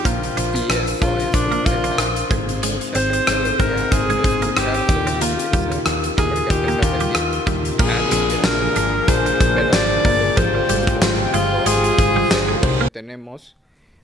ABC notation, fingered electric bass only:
X:1
M:4/4
L:1/8
Q:"Swing 16ths" 1/4=93
K:Bbmix
V:1 name="Fingered electric bass" clef=bass
B,,, B,,, B,,, B,,, B,,, B,,, B,,, A,,,- | A,,, A,,, A,,, A,,, A,,, A,,, A,,, E,,- | E,, E,, E,, E,, E,, E,, E,, E,, | B,,, B,,, B,,, A,,, B,,, B,,, A,,, G,,, |
A,,, A,,, A,,, G,,, A,,, A,,, G,,, C,, |]